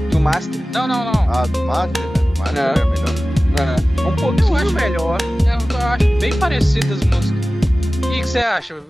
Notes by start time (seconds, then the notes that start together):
Already playing: C#2 C#3 F3 G#3 C4 F4 G#4
0.12 C#3, kick, closed hi-hat
0.33 finger snap, closed hi-hat
0.53 closed hi-hat
0.73 closed hi-hat
0.94 closed hi-hat
1.14 D#2 D#3 F#3 A#3 C#4 F4, kick, closed hi-hat
1.34 closed hi-hat
1.44 closed hi-hat
1.54 C5, closed hi-hat
1.74 closed hi-hat
1.95 A#4, finger snap, closed hi-hat
2.15 D#2, kick, closed hi-hat
2.36 closed hi-hat
2.46 cross-stick
2.56 closed hi-hat
2.76 D#2 C#5, kick, closed hi-hat
2.96 closed hi-hat
3.06 cross-stick, closed hi-hat
3.17 closed hi-hat
3.36 D#2, kick, closed hi-hat
3.57 finger snap, closed hi-hat
3.77 D#2, kick, closed hi-hat
3.98 C#5, closed hi-hat
4.17 A#2 A#4, closed hi-hat
4.28 D#2
4.38 C#2 C#3 F3 G#3 C4, kick, closed hi-hat
4.59 closed hi-hat
4.69 closed hi-hat
4.78 C5, closed hi-hat
4.99 closed hi-hat
5.19 C2 A#4, finger snap, closed hi-hat
5.29 C#2
5.40 C#2, kick, closed hi-hat
5.60 closed hi-hat
5.70 cross-stick
5.80 C2, closed hi-hat
6.00 C#2 G#4, kick, closed hi-hat
6.20 closed hi-hat
6.31 cross-stick
6.41 closed hi-hat
6.61 C#3, kick, closed hi-hat
6.81 finger snap, closed hi-hat
7.02 G#2, kick, closed hi-hat
7.12 cross-stick
7.22 closed hi-hat
7.43 closed hi-hat
7.62 D#2 D#3 F#3 A#3 C#4, kick, closed hi-hat
7.83 closed hi-hat
7.93 closed hi-hat
8.03 C5, closed hi-hat
8.23 closed hi-hat